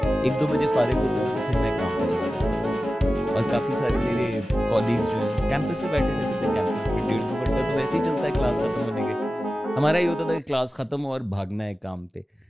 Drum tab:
SD |--oooooo-oooo-|--oooooo-oooo-|-oooooo--ooooo|--oooooo-oooo-|
BD |o-------o-----|o-------o-----|o-------o-----|o-------o-----|

SD |--oooooo-oooo-|--oooooo-oooo-|--------------|
BD |o-------o-----|o-------o-----|--------------|